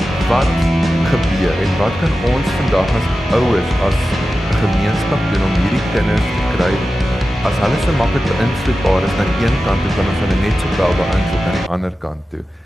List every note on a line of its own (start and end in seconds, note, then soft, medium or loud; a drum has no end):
0.00 0.21 F#1 medium
0.00 0.20 F#2 medium
0.00 0.19 C#3 medium
0.00 0.18 F#3 medium
0.00 snare medium
0.00 closed hi-hat medium
0.19 0.41 F#2 medium
0.19 0.40 F#3 medium
0.19 0.41 C#4 medium
0.19 0.41 F#4 medium
0.19 kick medium
0.19 closed hi-hat medium
0.41 1.00 E2 medium
0.41 1.02 E3 medium
0.41 1.03 B3 medium
0.41 1.03 E4 loud
0.41 kick medium
0.41 closed hi-hat medium
0.62 kick medium
0.62 closed hi-hat medium
0.83 snare loud
0.83 closed hi-hat medium
1.03 1.24 A1 medium
1.03 1.23 A2 medium
1.03 1.24 E3 medium
1.03 1.24 A3 medium
1.03 high tom medium
1.13 floor tom medium
1.23 1.39 F#1 medium
1.23 1.44 F#2 medium
1.23 1.45 C#3 medium
1.23 1.43 F#3 medium
1.23 1.45 A#3 medium
1.23 1.45 C#4 medium
1.23 1.46 F#4 medium
1.23 kick loud
1.23 crash medium
1.44 1.60 F#1 medium
1.44 1.64 F#3 medium
1.44 1.65 A#3 medium
1.44 1.65 C#4 medium
1.44 kick medium
1.64 1.81 F#1 medium
1.64 1.86 F#2 medium
1.64 1.86 C#3 medium
1.64 1.84 F#3 medium
1.64 1.85 A#3 medium
1.64 1.87 C#4 medium
1.64 1.87 F#4 medium
1.64 snare medium
1.64 open hi-hat soft
1.85 2.01 F#1 medium
1.85 2.17 F#3 soft
1.85 2.17 A#3 soft
1.85 2.16 C#4 soft
1.85 2.15 F#4 medium
2.06 2.21 F#1 medium
2.06 2.47 A#3 medium
2.06 kick medium
2.06 open hi-hat medium
2.16 2.25 F#3 soft
2.16 2.27 A#3 soft
2.16 2.27 C#4 soft
2.16 2.27 F#4 soft
2.27 2.43 F#1 medium
2.27 2.45 F#2 medium
2.27 2.46 C#3 medium
2.27 2.47 F#3 medium
2.27 2.47 A#3 medium
2.27 2.49 C#4 medium
2.27 2.48 F#4 medium
2.27 kick medium
2.47 2.63 F#1 medium
2.47 2.58 F#2 medium
2.47 2.58 C#3 medium
2.47 2.59 F#3 medium
2.47 2.58 A#3 medium
2.47 2.57 C#4 medium
2.47 2.57 F#4 medium
2.47 snare loud
2.47 open hi-hat soft
2.58 2.67 F#3 soft
2.58 2.67 A#3 soft
2.58 2.68 C#4 medium
2.58 2.68 F#4 medium
2.68 2.83 F#1 medium
2.68 2.78 F#3 medium
2.68 2.79 A#3 medium
2.68 2.79 C#4 medium
2.68 2.77 F#4 medium
2.68 kick medium
2.79 2.88 F#3 soft
2.79 2.89 A#3 soft
2.79 2.90 C#4 soft
2.79 2.89 F#4 soft
2.88 3.04 E1 medium
2.88 3.09 E3 medium
2.88 3.90 G#3 medium
2.88 3.09 B3 medium
2.88 3.10 E4 medium
2.88 3.10 G#4 medium
2.88 kick loud
2.88 open hi-hat soft
3.09 3.24 E1 medium
3.09 3.28 E3 medium
3.09 3.70 G#3 medium
3.09 3.29 B3 medium
3.09 3.29 E4 medium
3.09 3.30 G#4 medium
3.09 kick medium
3.29 3.46 E1 medium
3.29 3.50 E3 medium
3.29 3.51 B3 medium
3.29 3.51 E4 medium
3.29 3.51 G#4 medium
3.29 snare medium
3.29 open hi-hat soft
3.51 3.66 E1 medium
3.51 3.82 E3 medium
3.51 3.82 B3 medium
3.51 3.81 E4 medium
3.51 3.79 G#4 medium
3.71 3.86 E1 medium
3.71 4.11 G#3 medium
3.71 kick medium
3.71 open hi-hat soft
3.80 3.90 B3 soft
3.80 3.90 E4 soft
3.80 3.91 G#4 soft
3.89 4.07 E1 medium
3.89 4.09 E3 medium
3.89 4.11 G#3 medium
3.89 4.11 B3 medium
3.89 4.12 E4 medium
3.89 4.11 G#4 medium
3.89 kick medium
3.94 4.10 E3 medium
4.10 4.27 E1 medium
4.10 4.22 E3 medium
4.10 4.31 G#3 medium
4.10 4.22 B3 medium
4.10 4.21 E4 medium
4.10 4.20 G#4 medium
4.10 snare medium
4.10 open hi-hat soft
4.21 4.31 B3 soft
4.21 4.31 E4 soft
4.21 4.32 G#4 medium
4.30 4.47 A1 medium
4.30 5.33 A2 medium
4.30 5.34 E3 medium
4.30 4.42 A3 medium
4.30 4.42 C#4 medium
4.30 4.41 E4 medium
4.30 kick medium
4.41 4.53 A3 soft
4.41 4.53 C#4 soft
4.41 4.53 E4 soft
4.41 4.52 A4 medium
4.52 4.68 A1 medium
4.52 4.74 A2 medium
4.52 4.74 E3 medium
4.52 4.72 A3 medium
4.52 4.72 C#4 medium
4.52 4.73 E4 medium
4.52 4.75 A4 medium
4.52 kick loud
4.52 open hi-hat soft
4.73 4.89 A1 medium
4.73 4.94 A3 medium
4.73 4.93 C#4 medium
4.73 4.93 E4 medium
4.73 4.94 A4 medium
4.73 kick medium
4.93 5.10 A1 medium
4.93 5.15 A2 medium
4.93 5.15 E3 medium
4.93 5.12 A3 medium
4.93 5.14 C#4 medium
4.93 5.14 E4 medium
4.93 5.16 A4 medium
4.93 snare medium
4.93 open hi-hat soft
5.13 5.30 A1 medium
5.13 5.45 A3 soft
5.13 5.46 C#4 medium
5.13 5.46 E4 medium
5.13 5.44 A4 medium
5.34 5.50 A1 medium
5.34 5.54 A2 medium
5.34 5.55 E3 medium
5.34 5.55 A3 medium
5.34 5.56 C#4 medium
5.34 5.54 E4 medium
5.34 kick medium
5.34 open hi-hat soft
5.46 5.54 A3 soft
5.46 5.56 C#4 soft
5.46 5.56 E4 soft
5.46 5.56 A4 soft
5.55 5.71 A1 medium
5.55 5.98 A2 medium
5.55 5.97 E3 medium
5.55 5.76 A3 medium
5.55 5.77 C#4 medium
5.55 5.76 E4 medium
5.55 5.77 A4 medium
5.55 kick medium
5.76 5.92 A1 medium
5.76 5.87 A2 medium
5.76 5.87 E3 medium
5.76 5.87 A3 medium
5.76 5.88 C#4 medium
5.76 5.88 E4 medium
5.76 5.86 A4 medium
5.76 snare loud
5.76 open hi-hat soft
5.88 5.95 A3 soft
5.88 5.98 C#4 soft
5.88 5.98 E4 soft
5.88 5.98 A4 medium
5.96 6.18 A1 medium
5.96 6.07 A3 medium
5.96 6.09 C#4 medium
5.96 6.08 E4 medium
5.96 6.08 A4 medium
5.96 kick medium
6.09 6.19 A3 soft
6.09 6.20 C#4 soft
6.09 6.20 E4 soft
6.09 6.19 A4 soft
6.17 6.33 B1 medium
6.17 6.39 B2 medium
6.17 6.39 F#3 medium
6.17 6.40 B3 medium
6.17 kick loud
6.17 open hi-hat medium
6.21 6.40 D#4 medium
6.21 6.40 B4 medium
6.38 6.54 B1 medium
6.38 6.60 F#3 medium
6.38 6.60 B3 medium
6.38 6.61 D#4 medium
6.38 kick medium
6.43 6.62 B4 medium
6.59 6.75 B1 medium
6.59 6.80 B2 medium
6.59 6.80 F#3 medium
6.59 6.81 B3 medium
6.59 6.82 D#4 medium
6.59 6.82 B4 medium
6.59 snare medium
6.59 open hi-hat soft
6.81 6.96 B1 medium
6.81 7.11 F#3 medium
6.81 7.12 B3 medium
6.81 7.12 D#4 medium
6.81 7.11 B4 medium
7.00 7.16 B1 medium
7.00 7.41 F#3 medium
7.00 kick loud
7.00 open hi-hat soft
7.12 7.21 B3 soft
7.12 7.23 D#4 soft
7.12 7.22 B4 medium
7.21 7.36 B1 medium
7.21 7.41 B2 medium
7.21 7.42 F#3 medium
7.21 7.42 B3 medium
7.21 7.43 D#4 medium
7.21 7.44 B4 medium
7.21 kick medium
7.43 7.57 B1 medium
7.43 7.53 B2 medium
7.43 7.53 F#3 medium
7.43 7.53 B3 medium
7.43 7.53 D#4 medium
7.43 7.51 B4 medium
7.43 snare soft
7.52 7.62 B3 soft
7.52 7.63 D#4 soft
7.52 7.62 B4 medium
7.62 7.83 F1 medium
7.62 7.72 F#3 medium
7.62 7.73 B3 medium
7.62 7.74 D#4 medium
7.62 7.72 B4 medium
7.62 snare medium
7.73 7.85 B3 soft
7.73 7.84 D#4 soft
7.73 7.83 B4 soft
7.73 snare medium
7.82 7.98 F#1 medium
7.82 8.04 F#2 medium
7.82 8.04 C#3 medium
7.82 8.02 F#3 medium
7.82 8.04 A#3 medium
7.82 kick loud
7.82 open hi-hat soft
7.87 8.05 C#4 medium
7.87 8.06 A#4 medium
8.03 8.19 F#1 medium
8.03 8.24 F#3 medium
8.03 8.25 A#3 medium
8.03 8.25 C#4 medium
8.03 8.26 A#4 medium
8.03 kick medium
8.24 8.39 F#1 medium
8.24 8.46 F#2 medium
8.24 8.46 C#3 medium
8.24 8.43 F#3 medium
8.24 8.45 A#3 medium
8.24 8.46 C#4 medium
8.24 8.46 A#4 medium
8.24 snare medium
8.24 open hi-hat soft
8.45 8.61 F#1 medium
8.45 8.75 F#3 medium
8.45 8.76 A#3 soft
8.45 8.75 C#4 medium
8.45 8.74 A#4 medium
8.65 8.81 F#1 medium
8.65 9.06 F#3 medium
8.65 kick medium
8.65 open hi-hat soft
8.75 8.84 F#3 soft
8.75 8.85 A#3 soft
8.75 8.86 C#4 soft
8.75 8.86 A#4 medium
8.85 9.01 F#1 medium
8.85 9.04 F#2 medium
8.85 9.05 C#3 medium
8.85 9.06 F#3 medium
8.85 9.06 A#3 medium
8.85 9.07 C#4 medium
8.85 9.06 A#4 medium
8.85 kick medium
9.06 9.22 F#1 medium
9.06 9.16 F#2 medium
9.06 9.17 C#3 medium
9.06 9.17 F#3 medium
9.06 9.17 A#3 medium
9.06 9.17 C#4 medium
9.06 9.15 A#4 medium
9.06 snare medium
9.06 open hi-hat soft
9.17 9.27 A#3 soft
9.17 9.27 C#4 soft
9.17 9.27 A#4 medium
9.21 9.25 F#3 soft
9.27 9.42 D#2 medium
9.27 9.37 F#3 medium
9.27 9.38 A#3 medium
9.27 9.37 C#4 medium
9.27 9.35 A#4 medium
9.27 kick medium
9.37 9.49 F#3 soft
9.37 9.49 A#3 soft
9.37 9.48 C#4 soft
9.37 9.47 A#4 soft
9.48 9.63 E1 medium
9.48 9.67 E3 medium
9.48 10.50 G#3 medium
9.48 9.69 B3 medium
9.48 9.69 E4 medium
9.48 9.70 G#4 medium
9.48 kick loud
9.48 open hi-hat medium
9.69 9.83 E1 medium
9.69 9.87 E3 medium
9.69 10.30 G#3 medium
9.69 9.88 B3 medium
9.69 9.89 E4 medium
9.69 9.90 G#4 medium
9.69 kick medium
9.89 10.04 E1 medium
9.89 10.09 E3 medium
9.89 10.10 B3 medium
9.89 10.10 E4 medium
9.89 10.10 G#4 medium
9.89 snare medium
9.89 open hi-hat soft
10.10 10.25 E1 medium
10.10 10.41 E3 soft
10.10 10.41 B3 medium
10.10 10.41 E4 medium
10.10 10.40 G#4 soft
10.30 10.45 E1 medium
10.30 10.70 G#3 medium
10.30 kick loud
10.30 open hi-hat soft
10.41 10.51 B3 soft
10.41 10.52 E4 medium
10.41 10.51 G#4 soft
10.50 10.66 E1 medium
10.50 10.71 E3 medium
10.50 10.70 G#3 medium
10.50 10.72 B3 medium
10.50 10.70 E4 medium
10.50 kick medium
10.54 10.73 E4 medium
10.54 10.73 G#4 medium
10.72 10.87 E1 medium
10.72 10.82 E3 medium
10.72 10.91 G#3 medium
10.72 10.83 B3 medium
10.72 10.83 E4 medium
10.72 10.81 G#4 medium
10.72 snare medium
10.72 open hi-hat soft
10.82 10.92 B3 soft
10.82 10.92 E4 soft
10.82 10.92 G#4 medium
10.91 11.07 A1 medium
10.91 11.66 A2 medium
10.91 11.66 E3 medium
10.91 11.02 A3 medium
10.91 11.02 C#4 medium
10.91 11.01 E4 medium
10.91 11.00 A4 medium
10.91 kick medium
11.01 11.11 A3 soft
11.01 11.12 C#4 soft
11.01 11.12 E4 soft
11.01 11.12 A4 medium
11.12 11.28 A1 medium
11.12 11.33 A2 medium
11.12 11.33 E3 medium
11.12 11.30 A3 medium
11.12 11.30 C#4 medium
11.12 11.33 E4 medium
11.12 11.32 A4 medium
11.12 kick loud
11.12 open hi-hat medium
11.31 11.48 A1 medium
11.31 11.51 A3 medium
11.31 11.52 C#4 medium
11.31 11.53 E4 medium
11.31 11.53 A4 medium
11.31 kick medium
11.52 11.66 A1 medium
11.52 11.66 A2 medium
11.52 11.66 E3 medium
11.52 11.66 A3 medium
11.52 11.66 C#4 medium
11.52 11.66 E4 medium
11.52 11.66 A4 medium
11.52 snare medium
11.52 open hi-hat soft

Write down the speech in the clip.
wat gebeur en wat kan ons vandag as ouers as 'n gemeenskap doen om hierdie kinders te kry as hulle so maklik beïnvloedbaar is na die een kant toe kan ons hulle net so wel beïnvloed na die ander kant toe.